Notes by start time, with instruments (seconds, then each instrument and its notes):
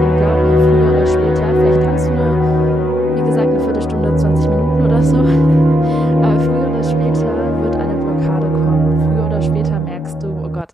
Already playing: synth drone D#2 D#3, ambient pad D#3 C#4 F#4 B4
4.01 ambient pad F4
9.59 synth drone D#2 D#3